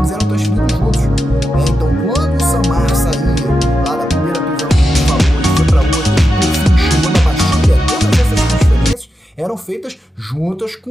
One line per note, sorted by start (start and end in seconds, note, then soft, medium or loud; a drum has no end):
0.00 0.53 D#4 medium
0.00 0.53 C#5 medium
0.00 0.53 F#5 medium
0.08 0.16 F#4 medium
0.08 shaker medium
0.20 0.58 G#2 medium
0.20 closed hi-hat medium
0.32 shaker soft
0.45 closed hi-hat soft
0.56 0.76 A#1 loud
0.56 4.67 C#4 medium
0.56 0.64 D#4 medium
0.56 4.67 A#4 medium
0.56 4.67 G#5 medium
0.56 shaker medium
0.69 0.77 D#4 medium
0.69 closed hi-hat medium
0.80 1.05 A#1 medium
0.80 1.51 C#3 medium
0.80 1.51 G#3 medium
0.80 1.51 A#3 medium
0.80 1.52 F4 medium
0.94 closed hi-hat medium
1.05 1.15 G#1 medium
1.05 shaker medium
1.18 closed hi-hat medium
1.29 1.39 A#1 medium
1.29 shaker soft
1.42 closed hi-hat medium
1.53 1.64 C#2 medium
1.53 1.70 C#3 medium
1.53 1.70 G#3 medium
1.53 1.70 A#3 medium
1.53 1.70 F4 loud
1.53 shaker medium
1.66 1.93 A#1 medium
1.66 closed hi-hat medium
1.91 2.00 G#2 medium
2.02 shaker medium
2.15 2.51 D#2 medium
2.15 closed hi-hat medium
2.40 2.55 F4 medium
2.40 closed hi-hat soft
2.51 2.71 A#1 loud
2.51 shaker medium
2.64 closed hi-hat medium
2.75 3.00 A#1 loud
2.75 3.46 C#3 medium
2.75 3.46 G#3 medium
2.75 3.46 A#3 medium
2.75 3.46 F4 medium
2.88 3.03 G#4 medium
2.88 closed hi-hat medium
3.00 3.10 G#1 medium
3.00 shaker loud
3.13 closed hi-hat medium
3.25 3.35 A#1 loud
3.25 shaker soft
3.37 closed hi-hat medium
3.48 3.59 C#2 medium
3.48 3.65 C#3 medium
3.48 3.65 G#3 medium
3.48 3.65 A#3 medium
3.48 3.65 F4 medium
3.48 4.08 F4 medium
3.48 shaker medium
3.61 3.81 A#1 medium
3.61 closed hi-hat medium
3.73 swell medium
3.86 closed hi-hat soft
3.98 shaker medium
4.10 4.20 F2 medium
4.10 4.59 D#4 medium
4.10 closed hi-hat medium
4.23 shaker soft
4.35 closed hi-hat soft
4.47 shaker medium
4.59 closed hi-hat medium
4.70 4.95 D#2 loud
4.70 5.41 D#3 medium
4.70 5.41 A#3 medium
4.70 5.41 C#4 medium
4.70 8.33 D#4 medium
4.70 5.42 F#4 medium
4.70 6.64 C#5 medium
4.70 8.33 F#5 medium
4.70 kick loud
4.70 closed hi-hat medium
4.70 crash loud
4.70 ride medium
4.70 impact medium
4.70 cabasa soft
4.95 5.05 C#2 medium
4.95 open hi-hat loud
4.95 ride medium
4.95 cabasa medium
5.08 closed hi-hat medium
5.08 cabasa soft
5.19 5.30 D#2 loud
5.19 kick loud
5.19 snare loud
5.19 closed hi-hat medium
5.19 ride medium
5.19 cabasa soft
5.43 5.54 F#2 medium
5.43 5.60 D#3 medium
5.43 5.60 A#3 medium
5.43 5.60 C#4 medium
5.43 5.61 F#4 loud
5.43 open hi-hat loud
5.43 ride medium
5.43 cabasa medium
5.57 5.81 D#2 medium
5.57 closed hi-hat medium
5.57 cabasa soft
5.57 high woodblock medium
5.68 kick loud
5.68 closed hi-hat medium
5.68 ride medium
5.68 cabasa soft
5.81 5.90 C#2 medium
5.81 snare soft
5.93 open hi-hat loud
5.93 ride medium
5.93 cabasa medium
5.93 high woodblock medium
6.05 6.42 G#2 medium
6.05 closed hi-hat medium
6.05 cabasa soft
6.17 kick loud
6.17 snare loud
6.17 closed hi-hat medium
6.17 ride medium
6.17 cabasa soft
6.30 6.45 F#4 medium
6.42 6.61 D#2 loud
6.42 open hi-hat loud
6.42 ride medium
6.42 cabasa medium
6.54 closed hi-hat medium
6.54 cabasa soft
6.65 6.91 D#2 loud
6.65 7.36 D#3 medium
6.65 7.36 A#3 medium
6.65 7.36 C#4 medium
6.65 7.37 F#4 loud
6.65 8.35 D#5 medium
6.65 kick loud
6.65 closed hi-hat medium
6.65 ride medium
6.65 cabasa soft
6.79 6.93 G#4 loud
6.91 7.01 C#2 medium
6.91 open hi-hat loud
6.91 ride medium
6.91 cabasa medium
7.03 closed hi-hat medium
7.03 cabasa soft
7.15 7.25 D#2 loud
7.15 kick loud
7.15 snare loud
7.15 closed hi-hat medium
7.15 ride medium
7.15 cabasa soft
7.39 7.49 F#2 medium
7.39 7.55 D#3 medium
7.39 7.56 A#3 medium
7.39 7.56 C#4 medium
7.39 7.56 F#4 loud
7.39 open hi-hat loud
7.39 ride medium
7.39 cabasa medium
7.52 7.77 D#2 medium
7.52 open hi-hat medium
7.52 cabasa soft
7.52 high woodblock medium
7.64 kick loud
7.64 closed hi-hat medium
7.64 ride medium
7.64 cabasa soft
7.76 7.86 C#2 medium
7.76 7.84 F#4 medium
7.88 7.96 F#4 medium
7.88 open hi-hat loud
7.88 ride medium
7.88 cabasa medium
7.88 high woodblock medium
8.01 8.38 G#2 medium
8.01 closed hi-hat medium
8.01 cabasa soft
8.12 kick loud
8.12 snare loud
8.12 closed hi-hat medium
8.12 ride medium
8.12 cabasa soft
8.36 8.56 A#1 loud
8.36 8.93 C#4 medium
8.36 8.45 D#4 medium
8.36 8.93 A#4 medium
8.36 8.93 G#5 medium
8.36 open hi-hat loud
8.36 ride medium
8.36 cabasa medium
8.49 8.57 D#4 medium
8.49 closed hi-hat medium
8.49 cabasa soft
8.60 8.86 A#1 loud
8.60 8.93 F3 medium
8.60 8.93 A#3 medium
8.60 8.93 C#4 medium
8.60 8.93 G#4 loud
8.60 kick loud
8.60 closed hi-hat medium
8.60 ride medium
8.60 cabasa soft
8.86 8.93 G#1 medium
8.86 open hi-hat loud
8.86 ride medium
8.86 cabasa medium